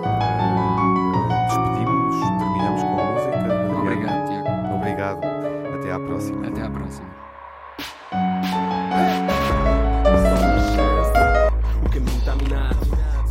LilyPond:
\new Staff \with { instrumentName = "Grand piano" } { \time 3/4 \key fis \minor \tempo 4 = 159 << { fis''8 gis''8 a''8 b''8 cis'''8 b''8 | ais''8 fis''8 d'''4 cis'''4 | a''8 b''8 gis''8 fis''8 cis''8 d''8 | e''8 d''8 b''4 gis''4 |
e''8 fis''8 gis''4 e''8 d''8 | cis''2.~ | cis''2 r4 | fis''4 a''8 gis''8 fis''4 |
cis''4 e''8 fis''8 d''8 e''8 | f''4 cis''8 dis''8 f''8 dis''8 | } \\ { a,,4 <fis cis' fis'>4 <fis cis' fis'>4 | ais,,4 <e cis' fis'>4 <e cis' fis'>4 | b,,4 <d d' fis'>4 <d d' fis'>4 | b,,4 <d d' gis'>4 <d d' gis'>4 |
b,,4 <d d' gis'>4 <d d' gis'>4 | <cis cis' gis'>4 gis,4 cis,4 | r2. | fis,4 <cis' a'>4 <fis cis' a'>4 |
cis,4 <cis' a'>4 <fis cis' a'>4 | aes,4 <ces' aes'>4 <ces' aes'>4 | } >> }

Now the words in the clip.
Uh, uh, despedimos, terminamos com a música. Adriano. Obrigado, Tiago. Obrigado. Até à próxima. Até à próxima. O caminho está minado.